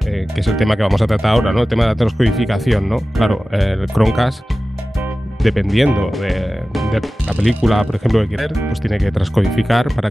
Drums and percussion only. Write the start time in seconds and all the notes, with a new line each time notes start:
0.01 kick, closed hi-hat
0.29 closed hi-hat, cowbell
0.46 kick, closed hi-hat
0.91 kick, cross-stick, closed hi-hat
1.19 closed hi-hat, cowbell
1.36 kick, closed hi-hat
1.81 kick, closed hi-hat
2.09 closed hi-hat
2.26 kick, closed hi-hat, cowbell
2.71 kick, cross-stick, closed hi-hat
2.98 closed hi-hat
3.15 kick, closed hi-hat
3.61 kick, closed hi-hat
3.88 closed hi-hat, cowbell
4.05 kick, closed hi-hat
4.50 kick, cross-stick, closed hi-hat
4.78 closed hi-hat, cowbell
4.94 kick, closed hi-hat
5.40 kick, snare
5.69 snare
5.86 cowbell
6.13 snare
6.30 kick, snare
6.75 snare
7.03 snare
7.20 kick, closed hi-hat, vibraslap
7.47 closed hi-hat, cowbell
7.65 kick, closed hi-hat
7.94 closed hi-hat
8.10 kick, cross-stick, closed hi-hat
8.38 closed hi-hat, cowbell
8.55 kick, closed hi-hat
9.00 kick, closed hi-hat
9.28 closed hi-hat
9.45 kick, closed hi-hat, cowbell
9.74 closed hi-hat
9.89 kick, cross-stick, closed hi-hat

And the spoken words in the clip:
eh, que es el tema que vamos a tratar ahora, ¿no? El tema de la transcodificación, ¿no? Claro, el Chromecast dependiendo de, la película, por ejemplo, que quiere pues tiene que transcodificar para